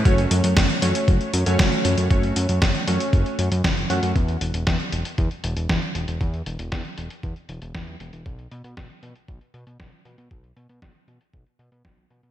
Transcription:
<<
  \new Staff \with { instrumentName = "Electric grand piano" } { \time 4/4 \key fis \minor \tempo 4 = 117 <a cis' fis' cis''>4. <a cis' fis' cis''>4~ <a cis' fis' cis''>16 <a cis' fis' cis''>4~ <a cis' fis' cis''>16 | <a cis' fis' cis''>4. <a cis' fis' cis''>4~ <a cis' fis' cis''>16 r8. <a cis' fis' fis''>8 | r1 | r1 |
r1 | r1 | }
  \new Staff \with { instrumentName = "Analog synth bass" } { \clef bass \time 4/4 \key fis \minor fis,,8 fis,16 fis,16 fis,,16 r16 fis,16 r16 fis,,16 r16 fis,16 fis,16 fis,,16 r16 fis,16 fis,16 | fis,,8 fis,16 fis,16 fis,,16 r16 fis,16 r16 fis,,16 r16 fis,16 fis,16 fis,,8 fis,16 fis,16 | e,8 e,,16 e,,16 e,16 r16 e,,16 r16 e,16 r16 e,,16 e,,16 e,16 r16 e,,16 e,,16 | e,8 e,,16 e,,16 e,16 r16 e,,16 r16 e,16 r16 e,,16 e,,16 e,8 e,,16 e,,16 |
b,,8 b,16 b,16 b,,16 r16 b,16 r16 b,,16 r16 b,16 b,16 b,,16 r16 b,16 b,16 | b,,8 b,16 b,16 b,,16 r16 b,16 r16 b,,16 r16 b,16 b,16 b,,8 b,16 b,16 | }
  \new DrumStaff \with { instrumentName = "Drums" } \drummode { \time 4/4 <hh bd>16 hh16 hh16 hh16 <hh bd sn>16 hh16 hh16 hh16 <hh bd>16 hh16 hh16 hh16 <hh bd sn>16 hh16 hh16 hh16 | <hh bd>16 hh16 hh16 hh16 <hh bd sn>16 hh16 hh16 hh16 <hh bd>16 hh16 hh16 hh16 <hh bd sn>16 hh16 hh16 hh16 | <hh bd>16 hh16 hh16 hh16 <hh bd sn>16 hh16 hh16 hh16 <hh bd>16 hh16 hh16 hh16 <hh bd sn>16 hh16 hh16 hh16 | <hh bd>16 hh16 hh16 hh16 <hh bd sn>16 hh16 hh16 hh16 <hh bd>16 hh16 hh16 hh16 <hh bd sn>16 hh16 hh16 hh16 |
<hh bd>16 hh16 hh16 hh16 <hh bd sn>16 hh16 hh16 hh16 <hh bd>16 hh16 hh16 hh16 <hh bd sn>16 hh16 hh16 hh16 | <hh bd>16 hh16 hh16 hh16 <hh bd sn>16 hh16 hh16 hh16 <hh bd>16 hh16 hh16 hh16 <hh bd sn>16 hh16 hh16 hh16 | }
>>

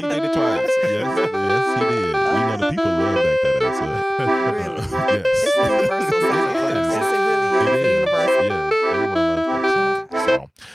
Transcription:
<<
  \new Staff \with { instrumentName = "Alto saxophone" } { \time 4/4 \key c \major \tempo 4 = 184 d'8 e'8~ \tuplet 3/2 { e'4 c''8 } c''4 r8 a'16. a'32 | g'8 g'4 a'4 g'4 r8 | d'8 e'8~ \tuplet 3/2 { e'4 c''8~ } c''8 c''8 a'8 g'8~ | g'2. r8 c''8 |
\tuplet 3/2 { c''4 d''8~ d''8 c''4 g'4 a'8~ a'8 g'4 } | \tuplet 3/2 { e'4 e'8~ } e'16. r32 g'2 c''8 | \tuplet 3/2 { c''4 d''8~ d''8 c''4 g'4 a'8~ a'8 g'4 } | \tuplet 3/2 { e'4 e'8~ } e'16. r32 g'4~ g'32 r8. r32 c''8 | }
  \new Staff \with { instrumentName = "Accordion" } { \time 4/4 \key c \major r4 <c' e' a'>8 r4. <c' e' g'>8 r8 | r4 <c' e' g'>8 r4. <c' e' g'>8 r8 | r4 <c' e' g'>8 r4. <c' e' g'>8 r8 | r4 <c' e' g'>8 r4. <c' e' g'>8 r8 |
r4 <c' e' g'>8 r4. <c' e' g'>8 r8 | r4 <c' e' a'>8 r4. <c' e' g'>8 r8 | r4 <c' e' g'>8 r4. <c' e' g'>8 r8 | r4 <c' e' g'>8 r4. <c' e' a'>8 r8 | }
>>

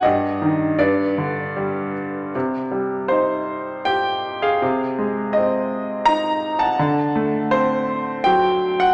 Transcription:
<<
  \new Staff \with { instrumentName = "Grand piano" } { \time 3/4 \key c \minor \tempo 4 = 80 << { ees''4 d''4. r8 | r4 c''4 g''8. f''16~ | f''16 r8. ees''4 bes''8. a''16~ | a''16 r8. c''4 g''8. fis''16 | } \\ { g'4 b'4. r8 | r2 r8. aes'16~ | aes'4~ aes'16 r4. fis''16~ | fis''4~ fis''16 r4. r16 | } >> }
  \new Staff \with { instrumentName = "Grand piano" } { \clef bass \time 3/4 \key c \minor g,8 ees8 g,8 d8 g4 | c8 g8 ees'4 g'4 | c8 aes8 c'4 ees'4 | d8 a8 c'4 fis4 | }
>>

